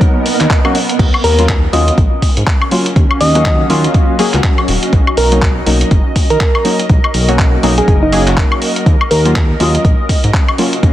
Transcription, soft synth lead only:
1.24 A#4
1.73 D#5
3.21 D#5
5.17 A#4
6.30 A#4
7.78 G#4
8.03 D#4
8.13 D#4
9.11 A#4
9.60 D#5

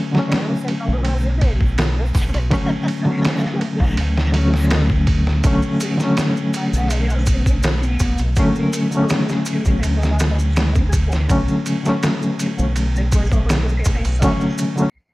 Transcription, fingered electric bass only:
0.88 B1
2.15 B1
2.34 B1
3.80 B1
3.98 D2
5.44 B1
6.73 B1
8.00 B1
8.19 B1
9.66 B1
9.83 D2
11.30 B1
12.59 B1
13.86 B1
14.05 B1

